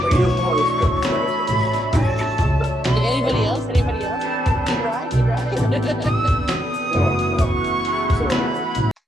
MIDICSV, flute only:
0, 0, Header, 1, 2, 480
1, 0, Start_track
1, 0, Key_signature, 2, "minor"
1, 0, Tempo, 909091
1, 61, Time_signature, 4, 2, 24, 8
1, 4706, End_track
2, 0, Start_track
2, 0, Title_t, "Flute"
2, 0, Program_c, 0, 73
2, 0, Note_on_c, 0, 86, 91
2, 71, Note_on_c, 0, 85, 115
2, 79, Note_off_c, 0, 86, 0
2, 553, Note_on_c, 0, 83, 101
2, 561, Note_off_c, 0, 85, 0
2, 1027, Note_off_c, 0, 83, 0
2, 1035, Note_on_c, 0, 81, 102
2, 1487, Note_off_c, 0, 81, 0
2, 1514, Note_on_c, 0, 84, 97
2, 1836, Note_off_c, 0, 84, 0
2, 1995, Note_on_c, 0, 81, 92
2, 2687, Note_off_c, 0, 81, 0
2, 3192, Note_on_c, 0, 88, 97
2, 3435, Note_on_c, 0, 87, 104
2, 3443, Note_off_c, 0, 88, 0
2, 3913, Note_on_c, 0, 85, 114
2, 3921, Note_off_c, 0, 87, 0
2, 4391, Note_on_c, 0, 83, 98
2, 4398, Note_off_c, 0, 85, 0
2, 4706, Note_off_c, 0, 83, 0
2, 4706, End_track
0, 0, End_of_file